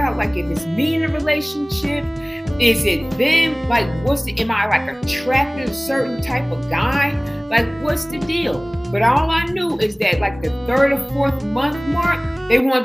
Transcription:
Already playing: C2 E3 C4 D4 B4
0.12 shaker
0.23 kick, closed hi-hat, high conga, low conga, shaker
0.43 E3 C4 D4 C5, snare, shaker
0.55 G2 E4, snare, closed hi-hat, shaker
0.74 E3 C4 D4 A4, shaker
0.84 B4, open hi-hat, low conga, shaker
1.08 muted upright bass stroke, kick, shaker
1.19 E2 G4, closed hi-hat, shaker
1.41 shaker
1.52 closed hi-hat, shaker
1.71 kick, high conga, shaker
1.82 G1, snare, closed hi-hat, shaker
1.87 E4
2.03 kick, shaker
2.16 closed hi-hat, low conga, shaker
2.35 muted upright bass stroke, shaker
2.45 F#1 F#3 C4 E4 A4, kick, closed hi-hat, shaker
2.49 D4
2.69 shaker
2.78 kick, closed hi-hat, high conga, low conga, shaker
2.98 F#3 C4 E4 B4, shaker
3.11 C2, snare, closed hi-hat, shaker
3.29 F#3 C4 E4 A4, shaker
3.43 snare, open hi-hat, low conga, shaker
3.63 kick, shaker
3.74 B1 A3 C4 D#4 A#4, closed hi-hat, shaker
3.84 B4
3.96 shaker
4.07 kick, closed hi-hat, shaker
4.28 high conga, shaker
4.37 F2, snare, closed hi-hat, shaker
4.60 shaker
4.71 C4, closed hi-hat, low conga, shaker
4.91 B3, muted upright bass stroke, shaker
5.01 E2 G3 D4 E4 B4, kick, closed hi-hat, shaker
5.23 shaker
5.34 kick, closed hi-hat, high conga, low conga, shaker
5.53 G3 D4 E4 D5, snare, shaker
5.66 D2 E4, snare, closed hi-hat, shaker
5.86 F#3 D4 E4 B4, shaker
5.92 G3
5.99 open hi-hat, low conga, shaker
6.19 muted upright bass stroke, kick, shaker
6.30 B1 D4, closed hi-hat, shaker
6.52 shaker
6.63 closed hi-hat, shaker
6.82 kick, high conga, shaker
6.92 G#1 D4, snare, closed hi-hat, shaker
7.14 kick, shaker
7.26 closed hi-hat, low conga, shaker
7.46 muted upright bass stroke, shaker
7.56 G1 F3 B3 E4 A4, kick, closed hi-hat, shaker
7.79 shaker
7.89 kick, closed hi-hat, low conga, shaker
8.09 F3 B3 E4 F4 G4, shaker
8.21 A1, snare, closed hi-hat, shaker
8.41 F3 B3 A4 E5, high conga, shaker
8.53 snare, closed hi-hat, low conga, shaker
8.73 muted upright bass stroke, kick, shaker
8.84 B1, closed hi-hat, high conga, shaker
9.06 high conga, shaker
9.16 C2, kick, closed hi-hat, shaker
9.38 high conga, shaker
9.47 C#2, closed hi-hat, shaker
9.70 snare, shaker
9.81 snare, closed hi-hat, low conga, shaker
10.01 muted upright bass stroke, snare, shaker
10.12 C2 C3 E3 D4 B4, kick, closed hi-hat, shaker
10.33 shaker
10.44 B3, kick, closed hi-hat, shaker
10.66 snare, shaker
10.76 A1, snare, closed hi-hat, shaker
10.97 high conga, shaker
11.08 B1 C4, open hi-hat, low conga, shaker
11.28 kick, shaker
11.40 C2 D4, closed hi-hat, high conga, shaker
11.62 shaker
11.71 E3 C4 D4 E4, closed hi-hat, shaker
11.92 muted upright bass stroke, kick, high conga, shaker
12.03 G1, snare, closed hi-hat, shaker
12.24 kick, shaker
12.36 F#4, closed hi-hat, low conga, shaker
12.57 shaker

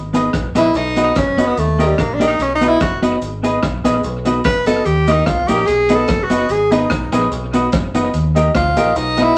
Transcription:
Already playing: G#1
0.13 B3 D#4 G#4 B4 D#5, closed hi-hat, cabasa
0.33 B1, kick, cross-stick, closed hi-hat, cabasa
0.55 A#1 B3 D#4 E4 G#4 B4 D#5, cross-stick, closed hi-hat, cabasa
0.74 B1 D#4, closed hi-hat, cabasa
0.96 B3 D#4 F#4 B4 D#5, closed hi-hat, cabasa
1.04 D#4
1.15 F#1 C#4, kick, cross-stick, closed hi-hat, cabasa
1.37 B3 D#4 F#4 B4 D#5, closed hi-hat, cabasa
1.46 B3
1.57 D#2 A3, closed hi-hat, cabasa
1.79 A#3 D#4 G4 A#4 D#5, closed hi-hat, cabasa
1.86 G3
1.98 A#1 A#3, kick, cross-stick, closed hi-hat, cabasa
2.14 D4
2.20 A#3 D#4 G4 A#4 D#5, closed hi-hat, cabasa
2.27 D#4
2.39 B1 C#4, closed hi-hat, cabasa
2.55 D#4
2.61 B3 D#4 F#4 B4 D#5, closed hi-hat, cabasa
2.69 E4
2.80 F#1 F#4, kick, cross-stick, closed hi-hat, cabasa
3.02 B3 D#4 F#4 B4 D#5, closed hi-hat, cabasa
3.22 G#1, muted clean electric guitar stroke, closed hi-hat, cabasa
3.43 B3 D#4 G#4 B4 D#5, closed hi-hat, cabasa
3.63 B1, kick, cross-stick, closed hi-hat, cabasa
3.84 A#1 B3 D#4 G#4 B4 D#5, cross-stick, closed hi-hat, cabasa
4.03 B1, closed hi-hat, cabasa
4.25 B3 D#4 F#4 B4 D#5, closed hi-hat, cabasa
4.44 F#1 B4, kick, cross-stick, closed hi-hat, cabasa
4.66 B3 D#4 F#4 A4 B4 D#5, closed hi-hat, cabasa
4.85 D#2 G4, closed hi-hat, cabasa
5.07 A#3 D#4 G4 A#4 D#5, closed hi-hat, cabasa
5.12 D#4
5.26 C2 F4, kick, cross-stick, closed hi-hat, cabasa
5.48 A#1 A#3 D#4 G4 A#4 D#5, closed hi-hat, cabasa
5.66 B1 G#4, closed hi-hat, cabasa
5.89 B3 D#4 F#4 B4 D#5, closed hi-hat, cabasa
5.95 A4
6.08 F#1, kick, cross-stick, closed hi-hat, cabasa
6.23 F#4
6.30 B3 D#4 F#4 B4 D#5, closed hi-hat, cabasa
6.49 G#1 G#4, muted clean electric guitar stroke, closed hi-hat, cabasa
6.71 B3 D#4 G#4 B4 D#5, closed hi-hat, cabasa
6.90 B1, kick, cross-stick, closed hi-hat, cabasa
7.12 A#1 B3 D#4 G#4 B4 D#5, cross-stick, closed hi-hat, cabasa
7.31 B1, closed hi-hat, cabasa
7.53 B3 D#4 F#4 B4 D#5, closed hi-hat, cabasa
7.72 F#1, kick, cross-stick, closed hi-hat, cabasa
7.94 B3 D#4 F#4 B4 D#5, closed hi-hat, cabasa
8.13 D#2, closed hi-hat, cabasa
8.35 A#3 D#4 G4 A#4 D#5, closed hi-hat, cabasa
8.55 D2 F4, kick, cross-stick, closed hi-hat, cabasa
8.76 A#1 A#3 D#4 G4 A#4 D#5, closed hi-hat, cabasa
8.96 B1 D#4, closed hi-hat, cabasa
9.17 B3 D#4 F#4 B4 D#5, closed hi-hat, cabasa
9.23 E4

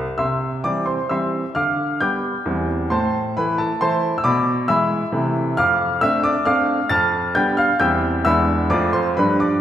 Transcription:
0.18 C3 E5 C6 E6
0.64 E3 G3 C4 D5 D6
0.86 C5 C6
1.09 E3 G3 C4 E5 C6 E6
1.55 D3 F5 D6 F6
2.01 G3 B3 G5 D6 G6
2.46 E2 E3 G3 C4
2.90 A2 C5 A5 C6
3.37 E3 A3 E4 B4 B5
3.58 A4 A5
3.81 E3 A3 E4 C5 A5 C6
4.18 E6
4.24 B2 D5 B5 D6
4.68 E3 G#3 E4 E5 B5 E6
5.12 C3 E3 A3 E4
5.57 F2 F5 D6 F6
6.01 A3 C4 D4 E5 E6
6.24 D5 D6
6.45 A3 C4 D4 F5 D6 F6
6.89 F2 A5 F6 A6
7.35 G3 B3 D4 G5 G6
7.57 F5 F6
7.80 E2 G3 C4 E4 G5 E6 G6
8.25 E2 G#3 B3 D4 E5 B5 E6
8.70 F2 F3 A3 F4 D5 D6
8.93 C5 C6
9.17 G2 F3 G3 D4 B4 B5
9.40 D5 D6

